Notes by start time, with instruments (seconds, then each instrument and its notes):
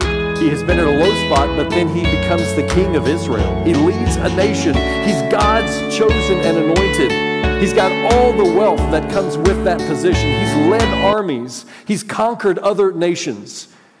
Already playing: steel-string acoustic guitar E2 G#3, grand piano G#3 E4 D5
0.01 steel-string acoustic guitar E3, electric slide guitar G#4, kick, clap
0.36 tambourine
0.68 steel-string acoustic guitar E2, grand piano G3 E4 D5, electric slide guitar G#4, kick
0.75 grand piano G#3
1.03 steel-string acoustic guitar E4, electric slide guitar B4, tambourine
1.36 steel-string acoustic guitar E3, kick, clap
1.69 steel-string acoustic guitar F#2, grand piano A3 F#4 E5, electric slide guitar A4, tambourine
2.04 steel-string acoustic guitar F#2, electric slide guitar C#5, kick
2.38 steel-string acoustic guitar A3, tambourine
2.71 steel-string acoustic guitar E3, kick, clap
3.06 tambourine
3.38 steel-string acoustic guitar F#2, grand piano A3 F#4 F#5, kick, snare
3.73 steel-string acoustic guitar F#4, snare
4.06 steel-string acoustic guitar E3, kick, snare
4.27 snare
4.40 steel-string acoustic guitar C#4, snare
4.60 snare
4.73 steel-string acoustic guitar D3 F#4, grand piano A3 D4 F#4 C#6, electric slide guitar E5, kick, crash
5.08 tambourine
5.41 steel-string acoustic guitar A3, electric slide guitar D5, kick, clap
5.75 tambourine
6.08 steel-string acoustic guitar D3, grand piano A3 D4 F#4 C#5, electric slide guitar C#5, kick
6.43 steel-string acoustic guitar A3, tambourine
6.76 steel-string acoustic guitar A3, electric slide guitar B4, kick, clap
7.10 steel-string acoustic guitar F#4, electric slide guitar A4, tambourine
7.42 steel-string acoustic guitar D3 F#4, grand piano A3 D4 F#4 C#5, electric slide guitar F#4, kick
7.77 steel-string acoustic guitar C#4, electric slide guitar A4, tambourine
8.11 steel-string acoustic guitar A3, kick, clap
8.45 tambourine
8.62 electric slide guitar G#4
8.76 steel-string acoustic guitar D3, grand piano A3 D4 F#4 A4, kick
9.12 steel-string acoustic guitar A3, tambourine
9.45 steel-string acoustic guitar A3, kick, clap
9.79 steel-string acoustic guitar F#4, tambourine
10.12 steel-string acoustic guitar A2 F#4, grand piano A3 E4 F#4 C#5, electric slide guitar A4, kick
10.46 steel-string acoustic guitar C#4, tambourine
10.80 steel-string acoustic guitar E3, electric slide guitar B4, kick, clap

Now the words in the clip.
He has been at a low spot, but then he becomes the king of Israel. He leads a nation. He's God's chosen and anointed. He's got all the wealth that comes with that position. He's led armies, he's conquered other nations.